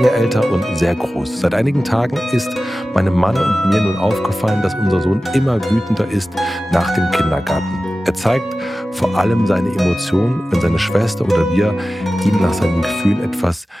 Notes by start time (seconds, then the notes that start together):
Already playing: C#3
0.03 B4
0.22 A#3 C#4 F#4
0.42 C#5
0.60 B2 D#5
0.96 B3 D#4 A#4
1.36 F#2
1.74 B3 D#4 A#4
2.13 B2 D#5
2.46 D#5
2.54 C#4 D#4 B4 C#5
2.94 F#2
3.32 D#3 C#4 B4 E5
3.71 F#2 D#5
4.09 E4 F#4 B4 C#5
4.48 C#3 F#5
4.85 E4 F#4 B4
5.22 F2 F#5
5.59 C#4 F4 B4 F5
5.96 F2
6.33 C#4 F4 B4
6.37 G#5
6.71 F#2 F#5
6.80 G#5
6.88 F#5
7.09 C#4 F#4 B4 E5
7.47 F#2 A#5
7.82 C#4 F#4 A#4
8.23 B2 C#5
8.61 B3 D#4 B4
9.00 F#2 B4
9.39 B3 D#4 B4
9.76 C#3 D#5
10.13 C#4 F4 B4
10.51 G#2 C#5
10.88 C#4 F4 B4
11.24 F#2
11.30 B4
11.61 B3 D#4 F#4
12.00 F#2
12.06 A#4
12.12 A#4
12.18 A#4
12.26 A#4
12.33 A#4
12.38 A#3 E4 F#4 A#4
12.49 A#4
12.62 C#5
12.76 B2
12.83 D#5
13.15 B3 D#4 A#4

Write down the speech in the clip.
Jahr älter und sehr groß. Seit einigen Tagen ist meinem Mann und mir nun aufgefallen, dass unser Sohn immer wütender ist nach dem Kindergarten. Er zeigt vor allem seine Emotionen, wenn seine Schwester oder wir ihm nach seinen Gefühlen etwas